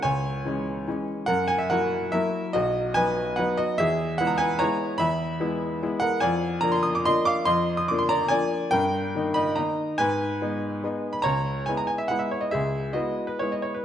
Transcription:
<<
  \new Staff \with { instrumentName = "Grand piano" } { \time 3/4 \key cis \dorian \tempo 4 = 143 <cis'' gis''>2~ <cis'' gis''>8 r8 | <ais' fis''>8 gis''16 e''16 <ais' fis''>4 <ais' e''>4 | <fis' dis''>4 <b' gis''>4 <b' fis''>8 <fis' dis''>8 | <gis' e''>4 fis''16 ais''16 <b' gis''>8 <cis'' ais''>4 |
<e'' b''>2~ <e'' b''>8 <ais' fis''>8 | <d'' gis''>4 ais''16 bis''16 dis'''16 d'''16 <dis'' bis''>8 <eis'' d'''>8 | <dis'' bis''>8. dis'''16 d'''16 bis''16 <d'' ais''>8 <d'' gis''>4 | <ais' g''>4. <dis'' b''>8 <dis'' ais''>4 |
<b' gis''>2~ <b' gis''>8. b''16 | <cis'' ais''>4 gis''16 ais''16 gis''16 e''16 fis''16 e''16 cis''16 dis''16 | <gis' e''>4 <fis' dis''>8. b'16 cis''16 dis''16 cis''16 b'16 | }
  \new Staff \with { instrumentName = "Grand piano" } { \time 3/4 \key cis \dorian cis,4 <e gis cis'>4 <e gis cis'>4 | fis,4 <fis ais e'>4 <fis ais e'>4 | b,,4 <fis b dis'>4 <fis b dis'>4 | e,4 <gis b e'>4 <gis b e'>4 |
e,4 <gis b e'>4 <gis b e'>4 | eis,4 <eis ais d'>4 <eis ais d'>4 | eis,4 <eis ais d'>4 <eis ais d'>4 | g,4 <dis ais dis'>4 <dis ais dis'>4 |
gis,4 <gis b dis'>4 <gis b dis'>4 | cis,4 <gis b e'>4 <gis b e'>4 | cis,4 <gis b e'>4 <gis b e'>4 | }
>>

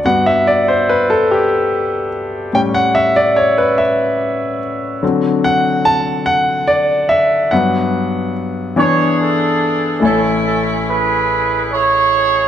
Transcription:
<<
  \new Staff \with { instrumentName = "Grand piano" } { \time 6/8 \key g \major \tempo 4. = 48 fis''16 e''16 d''16 c''16 b'16 a'16 g'4 r8 | g''16 fis''16 e''16 d''16 cis''16 b'16 e''4 r8 | r8 fis''8 a''8 fis''8 d''8 e''8 | fis''4 r2 |
\key a \major <a e' cis'' gis''>2. | }
  \new Staff \with { instrumentName = "Grand piano" } { \clef bass \time 6/8 \key g \major <g, b fis'>2. | <a, g cis'>8 r2 r8 | <d fis c'>2. | <g, fis b>4. <e b d'>4. |
\key a \major <a,, a,>2. | }
  \new Staff \with { instrumentName = "Horn section" } { \time 6/8 \key g \major << { r2. | r2. | r2. | r4. cis''8 a'4 |
\key a \major a'8 a'8 b'4 cis''4 | } \\ { r2. | r2. | r2. | r4. gis'8 d'4 |
<cis' e'>4 <e' gis'>4 <e' gis'>4 | } >> }
>>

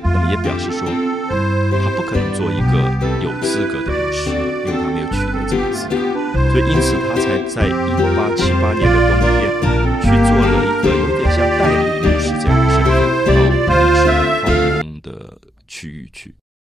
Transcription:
<<
  \new Staff \with { instrumentName = "Accordion" } { \time 3/4 \key c \major \tempo 4 = 146 << { f'4 g'8 a'8 a'4 | c''4 c''4 d''8 b'8 | g'4 a'8 b'8 b'4 | d''4 d''4 a'4 |
b'8 a'8 g'8 f'8 g'8 b'8 | c''2~ c''8 r8 | \key f \major g'4 bes'4 c''4 | d''4 d''4 bes'8 a'8 |
g'4 bes'4 c''4 | \tuplet 3/2 { d''8 d''8 d''8 } ees''4 d''8 g'8 | a'4 c''4 d''8 d''8 | c''4 e''4 f''4 | } \\ { r2. | r2. | r2. | r2. |
r2. | r2. | c'4. r4. | f'4. r4. |
bes4. r4. | g'4. r4. | e'4. r4. | f'4. r4. | } >> }
  \new Staff \with { instrumentName = "Clarinet" } { \time 3/4 \key c \major a4 c'8 c'8 c'4 | e'4 e'4 g'8 d'8 | b4 c'8 d'8 e'4 | fis'4 fis'4 c'4 |
d'8 c'8 b8 a8 b8 d'8 | e'2~ e'8 r8 | \key f \major c'4 f'4 f'4 | f'4 f'4 d'8 c'8 |
bes4 d'4 g'4 | \tuplet 3/2 { g'8 f'8 f'8 } g'4 g'8 bes8 | c'4 e'4 g'8 f'8 | f'4 a'4 a'4 | }
  \new Staff \with { instrumentName = "Steel-string acoustic guitar" } { \time 3/4 \key c \major r4 <c' d' f' a'>8 r8 <c' d' f' a'>8 r8 | r4 <c' e' g' c''>8 r8 <b d' g' b'>8 r8 | r4 <c' e' g' b'>8 r8 <c' e' g' b'>8 r8 | r4 <c' d' fis' a'>8 r8 <c' d' fis' a'>8 r8 |
r4 <b d' f' g'>8 r8 <b d' f' g'>8 r8 | r4 <b c' e' g'>8 r8 <b c' e' g'>8 r8 | \key f \major r4 <g c' f' g'>8 r8 <g c' f' g'>8 r8 | r4 <bes d' f' bes'>8 r8 <bes d' f' bes'>8 r8 |
r4 <bes d' g' a'>8 r8 <bes d' g' a'>8 r8 | r4 <bes d' ees' g'>8 r8 <bes d' ees' g'>8 r8 | r4 <a c' e' g'>8 r8 <a c' e' g'>8 r8 | r4 <a c' d' f'>8 r8 <a c' d' f'>8 r8 | }
  \new Staff \with { instrumentName = "Upright bass" } { \clef bass \time 3/4 \key c \major f,2 r4 | g,2 g,4 | c,2 r4 | d,2 r4 |
g,,2 r4 | c,2 r4 | \key f \major f,2 f,4 | bes,,2 bes,,4 |
g,,2 d,4 | ees,2 d,4 | c,2 c,4 | d,2 d,4 | }
>>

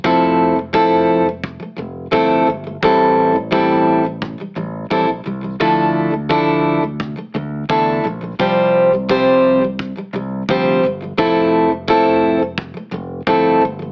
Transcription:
<<
  \new Staff \with { instrumentName = "Steel-string acoustic guitar" } { \clef bass \time 4/4 \key f \major \tempo 4 = 86 <f a c' e' a'>8. <f a>16 <f a c' e' a'>8. f8 <f a>16 <f a>8 <f a c' e' a'>8 <f a>16 <f a>16 | <a, e g c' e' a'>8. <a, e g>16 <a, e g c' e' a'>8. <a, e g>8 <a, e g>16 <a, e g>8 <a, e g c' e' a'>16 <a, e g>16 <a, e g>16 <a, e g>16 | <d f a d' e' a'>8. <d f a>16 <d f a d' e' a'>8. <d f a>8 <d f a>16 <d f a>8 <d a d' e' a'>8 <d f a>16 <d f a>16 | <c f g c' g' c''>8. <c f g>16 <c f g c' g' c''>8. <c f g>8 <c f g>16 <c f g>8 <c f g c' g' c''>8 <c f g>16 <c f g>16 |
<f a c' e' a'>8. f16 <f a c' e' a'>8. <f a>8 <f a>16 <f a>8 <f a c' e' a'>8 <f a>16 <f a>16 | }
  \new Staff \with { instrumentName = "Fingered electric bass" } { \clef bass \time 4/4 \key f \major f,,2~ f,,16 r16 f,,8 g,,8 g,,8 | a,,2~ a,,16 r16 a,,8 bes,,8 c,8 | d,2~ d,16 r16 d,8 e,8 bes,,8 | c,2~ c,16 r16 c,8 d,8 g,,8 |
f,,2~ f,,16 r16 f,,8 g,,8 g,,8 | }
  \new DrumStaff \with { instrumentName = "Drums" } \drummode { \time 4/4 bd4 bd4 bd4 bd4 | bd4 bd4 bd4 bd4 | bd4 bd4 bd4 bd4 | bd4 bd4 bd4 bd4 |
bd4 bd4 bd4 bd4 | }
>>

